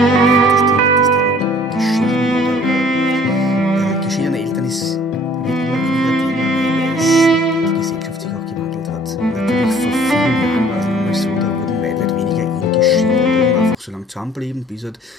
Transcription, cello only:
0.00 1.06 B3 loud
1.72 2.03 A3 medium
2.02 2.64 B3 medium
2.65 3.27 C4 medium
3.26 4.19 G3 medium
5.45 5.76 B3 medium
5.74 6.35 C4 medium
6.36 6.95 C4 medium
6.98 7.57 E4 loud
9.20 9.33 A3 medium
9.34 9.50 G3 medium
9.48 9.65 B3 medium
9.63 9.78 A3 medium
9.78 9.94 B3 medium
9.93 10.11 C4 medium
10.10 10.27 D4 medium
10.25 10.44 C4 medium
10.42 10.58 B3 medium
10.56 10.70 A3 medium
10.71 11.62 G3 medium
12.94 13.11 A3 medium
13.10 13.27 B3 medium
13.25 13.43 C4 medium
13.41 13.55 B3 medium
13.57 13.70 A3 medium

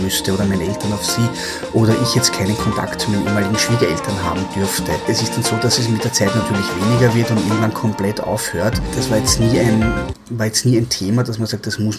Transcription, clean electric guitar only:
0.54 0.59 C6 medium
0.68 0.78 D#5 medium
0.96 1.00 C5 medium
1.09 1.13 C5 medium
1.23 1.27 C5 medium
1.63 1.68 C5 medium
2.05 2.15 C6 medium
2.18 2.22 C5 medium
2.73 2.77 C6 medium
2.87 2.97 D#5 medium
3.14 3.18 C5 medium
3.27 3.31 C5 loud
3.41 3.45 C5 medium
3.81 3.86 C5 medium
4.23 4.33 C6 medium
4.36 4.40 A#4 medium
4.90 4.95 A#5 medium
5.05 5.15 D5 medium
5.32 5.36 A#4 medium
5.45 5.49 A#4 loud
5.59 5.63 A#4 medium
6.00 6.04 A#4 medium
6.41 6.51 A#5 medium
6.54 6.59 A#4 loud
7.09 7.13 A#5 medium
7.23 7.33 D5 loud
7.51 7.54 A#4 medium
8.73 8.77 C5 loud
9.27 9.32 C6 medium
9.41 9.51 D#5 loud
9.69 9.73 C5 medium
9.82 9.86 C5 loud
9.96 10.00 C5 medium

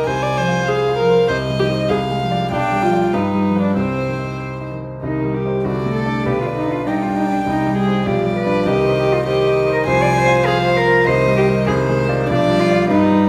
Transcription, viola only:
0.07 0.24 C5 medium
0.23 0.39 D5 medium
0.38 0.70 C5 medium
0.68 0.98 G#4 medium
0.98 1.28 A#4 medium
1.28 1.36 C5 medium
1.59 1.67 G4 medium
1.90 1.98 G#4 medium
2.52 2.84 D4 medium
2.83 3.15 F4 medium
3.14 3.61 D#4 medium
3.61 3.77 D4 medium
3.77 4.39 C4 medium
5.03 5.61 D#3 soft
5.65 6.25 D3 soft
6.26 6.86 D3 soft
6.87 7.46 G3 soft
7.47 8.06 G3 soft
8.07 8.69 F3 medium
8.67 9.26 D#3 medium
9.27 9.88 D#3 medium
9.87 10.47 F3 medium
10.48 11.10 F3 medium
11.08 12.31 D#3 medium
12.29 12.92 F3 medium
12.91 13.28 G3 medium

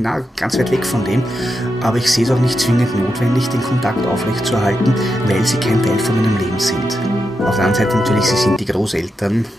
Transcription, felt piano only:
0.53 3.93 B1 soft
1.39 2.77 F#3 soft
2.26 3.93 C#4 soft
2.26 3.93 F#4 soft
3.96 7.37 B1 soft
4.80 6.16 G3 soft
5.64 7.37 E4 soft
5.64 7.37 F#4 soft
7.40 8.56 B1 soft
7.62 7.98 F#2 soft
7.85 8.20 F#3 soft
8.06 8.41 C#4 soft
8.27 8.56 F#4 soft
8.49 8.56 C#4 soft

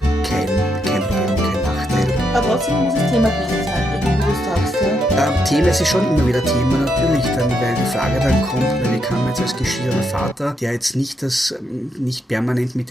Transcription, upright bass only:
0.02 0.28 D2 medium
0.29 0.43 E2 medium
0.44 muted upright bass stroke soft
0.56 0.81 F#2 medium
0.82 1.08 G2 medium
1.09 1.35 A2 medium
1.35 1.61 E2 medium
1.62 1.88 D2 medium
1.89 2.14 C2 medium
2.15 2.41 G1 medium
2.41 2.56 A1 medium
2.58 muted upright bass stroke soft
2.68 2.83 B1 medium
2.84 muted upright bass stroke soft
2.95 3.21 C#2 medium
3.22 3.48 D2 medium
3.48 3.75 G1 medium
3.76 4.02 B1 medium
4.02 4.28 C#2 medium
4.29 4.55 D2 medium
4.55 4.70 F#2 loud
4.70 muted upright bass stroke soft
4.82 5.08 A2 medium
5.09 5.35 G2 loud
5.35 5.50 F#2 medium
5.51 muted upright bass stroke soft
5.62 5.88 E2 medium
5.89 6.15 B1 medium
6.16 6.30 D#2 medium
6.32 muted upright bass stroke soft
6.43 6.68 E2 medium
6.69 6.95 A1 medium
6.95 7.22 B1 medium
7.22 7.48 G1 medium
7.49 7.75 A1 medium
7.76 7.90 B1 medium
7.91 muted upright bass stroke soft
8.02 8.27 C#2 medium
8.28 8.43 D#2 loud
8.44 muted upright bass stroke soft
8.56 8.81 D2 medium
8.82 9.08 A2 medium
9.09 9.24 B2 medium
9.25 muted upright bass stroke soft
9.37 9.62 A#2 medium
9.63 9.89 A2 medium
9.89 10.15 G2 medium
10.16 10.32 E2 medium

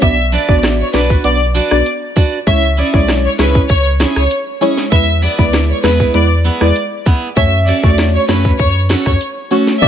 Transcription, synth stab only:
0.02 0.16 B3 medium
0.02 0.16 D4 medium
0.02 0.17 F#4 medium
0.02 0.17 D5 loud
0.48 0.90 B3 medium
0.48 0.90 D4 medium
0.48 0.90 F#4 medium
0.48 0.91 D5 medium
0.93 1.22 B3 medium
0.93 1.22 D4 medium
0.93 1.22 F#4 medium
0.93 1.22 D5 medium
1.24 1.39 B3 medium
1.24 1.39 D4 medium
1.24 1.39 F#4 medium
1.24 1.39 D5 loud
1.71 1.84 B3 medium
1.71 1.84 D4 medium
1.71 1.84 F#4 medium
1.71 1.84 D5 medium
2.47 2.61 G#3 loud
2.47 2.61 C#4 medium
2.47 2.62 E4 medium
2.47 2.62 C#5 loud
2.94 3.35 G#3 medium
2.94 3.35 C#4 medium
2.94 3.35 E4 medium
2.94 3.36 C#5 medium
3.39 3.67 G#3 medium
3.39 3.67 C#4 medium
3.39 3.67 E4 medium
3.39 3.67 C#5 medium
4.61 4.89 G#3 medium
4.61 4.90 C#4 medium
4.61 4.90 E4 medium
4.61 4.90 C#5 medium
4.91 5.06 G#3 loud
4.91 5.06 B3 medium
4.91 5.06 E4 medium
4.91 5.06 B4 loud
5.38 5.80 G#3 medium
5.38 5.80 B3 medium
5.38 5.80 E4 medium
5.38 5.80 B4 medium
5.83 6.12 G#3 medium
5.83 6.12 B3 medium
5.83 6.12 E4 medium
5.83 6.12 B4 medium
6.14 6.29 G#3 medium
6.14 6.29 B3 medium
6.14 6.29 E4 medium
6.14 6.29 B4 loud
6.61 6.74 G#3 medium
6.61 6.74 B3 medium
6.61 6.74 E4 medium
6.61 6.74 B4 medium
7.36 7.51 A3 loud
7.36 7.51 C#4 medium
7.36 7.51 F#4 medium
7.36 7.51 C#5 loud
7.83 8.25 A3 medium
7.83 8.25 C#4 medium
7.83 8.25 F#4 medium
7.83 8.25 C#5 medium
8.28 8.57 A3 medium
8.28 8.57 C#4 medium
8.28 8.57 F#4 medium
8.28 8.57 C#5 medium
9.51 9.79 A3 medium
9.51 9.79 C#4 medium
9.51 9.79 F#4 medium
9.51 9.79 C#5 medium
9.81 9.87 B3 loud
9.81 9.87 D4 medium
9.81 9.87 F#4 medium
9.81 9.87 D5 loud

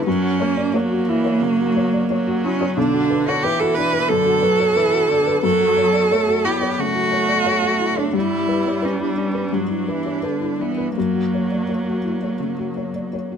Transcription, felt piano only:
0.07 1.38 F#2 medium
0.23 0.50 F#4 soft
0.40 0.67 C#5 medium
0.57 0.74 D5 soft
0.74 1.01 C#5 medium
0.91 1.18 F#4 medium
1.09 1.36 E4 medium
1.25 1.52 C#5 medium
1.41 1.69 C#3 soft
1.60 1.86 F#4 soft
1.76 2.03 C#5 medium
1.94 2.10 D5 soft
2.10 2.37 C#5 medium
2.27 2.54 F#4 medium
2.44 2.70 E4 medium
2.61 2.77 C#5 medium
2.77 4.06 B1 medium
2.94 3.20 F#4 medium
3.10 3.37 B4 medium
3.27 3.43 C#5 soft
3.44 3.70 B4 medium
3.61 3.87 F#4 medium
3.78 4.03 D4 medium
3.93 4.19 B4 medium
4.10 4.36 F#2 soft
4.26 4.53 F#4 medium
4.43 4.69 B4 medium
4.60 4.76 C#5 soft
4.76 5.03 B4 medium
4.93 5.20 F#4 medium
5.11 5.37 D4 medium
5.27 5.44 B4 medium
5.43 6.75 F#2 medium
5.60 5.87 F#4 medium
5.77 6.04 C#5 medium
5.93 6.11 D5 soft
6.11 6.38 C#5 medium
6.28 6.55 F#4 medium
6.45 6.72 E4 medium
6.61 6.89 C#5 medium
6.79 7.06 C#3 soft
6.95 7.23 F#4 soft
7.12 7.40 C#5 medium
7.29 7.46 D5 soft
7.45 7.73 C#5 medium
7.62 7.90 F#4 soft
7.79 8.07 E4 soft
7.96 8.14 C#5 medium
8.13 9.48 G2 medium
8.30 8.59 E4 soft
8.49 8.76 B4 soft
8.66 8.83 C#5 soft
8.82 9.11 B4 medium
9.00 9.28 E4 soft
9.16 9.45 D4 soft
9.35 9.63 B4 soft
9.52 10.92 G2 soft
9.70 9.98 E4 soft
9.88 10.17 B4 soft
10.05 10.23 C#5 soft
10.23 10.52 B4 soft
10.41 10.70 E4 soft
10.60 10.89 D4 soft
10.78 10.96 B4 soft
10.98 12.39 F#2 soft
11.15 11.44 F#4 soft
11.34 11.63 C#5 soft
11.52 11.70 D5 soft
11.69 11.98 C#5 soft
11.87 12.16 F#4 soft
12.05 12.34 E4 soft
12.23 12.52 C#5 soft
12.40 12.70 C#3 soft
12.59 12.88 F#4 soft
12.77 13.06 C#5 soft
12.95 13.14 D5 soft
13.13 13.37 C#5 soft
13.32 13.37 F#4 soft

